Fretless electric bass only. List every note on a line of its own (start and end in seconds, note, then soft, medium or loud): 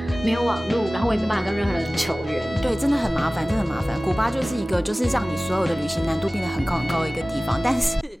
0.00 0.98 E1 loud
1.02 1.60 E1 medium
1.64 2.53 E1 medium
2.56 2.99 C#2 loud
3.03 3.46 B1 medium
3.50 3.78 C#2 medium
3.80 4.69 C#2 loud
5.04 5.93 F#1 loud
5.98 6.55 F#1 medium
6.59 7.16 B1 medium
7.22 7.79 A1 loud